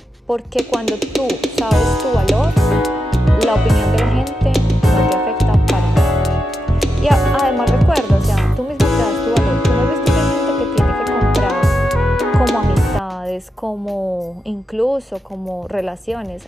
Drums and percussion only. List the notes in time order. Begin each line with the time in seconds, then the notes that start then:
0.59 snare
0.74 snare
0.88 snare
1.02 snare
1.15 snare
1.30 snare
1.44 snare
1.58 snare
1.71 kick, crash
2.00 closed hi-hat
2.28 snare, closed hi-hat
2.44 snare
2.56 kick, open hi-hat
2.85 closed hi-hat
3.14 snare, closed hi-hat
3.27 kick
3.41 snare, closed hi-hat
3.69 kick, open hi-hat
3.98 closed hi-hat
4.27 closed hi-hat
4.54 snare, closed hi-hat
4.70 snare
4.83 kick, open hi-hat
5.12 closed hi-hat
5.40 snare, closed hi-hat
5.54 kick
5.68 snare, closed hi-hat
5.97 kick, open hi-hat
6.25 closed hi-hat
6.54 closed hi-hat
6.82 snare, closed hi-hat
6.98 snare
7.10 kick, open hi-hat
7.39 closed hi-hat
7.67 snare, closed hi-hat
7.81 kick
7.96 snare, closed hi-hat
8.10 kick
8.24 open hi-hat
8.80 kick, snare, crash
9.36 kick, snare
9.64 kick, snare
10.06 kick, snare, crash
10.78 kick, closed hi-hat
11.07 closed hi-hat
11.35 snare, closed hi-hat
11.50 snare
11.63 kick, open hi-hat
11.91 closed hi-hat
12.19 snare, closed hi-hat
12.34 kick
12.47 snare, closed hi-hat
12.76 kick, open hi-hat